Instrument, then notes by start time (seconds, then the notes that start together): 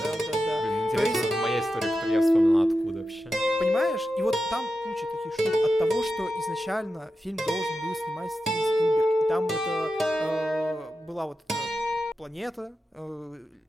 twelve-string acoustic guitar
0.05 A#4
0.13 A#4
0.20 A#4
0.33 A4
0.98 A#4
1.05 A4
1.14 F#4
1.23 A4
1.31 G4
1.81 E4
3.32 C5
4.33 A#4
5.39 A4
5.46 F#4
5.53 A4
5.90 A#4
7.38 C5
7.48 A#4
8.46 A4
9.49 G4
10.00 D#4
11.50 A#4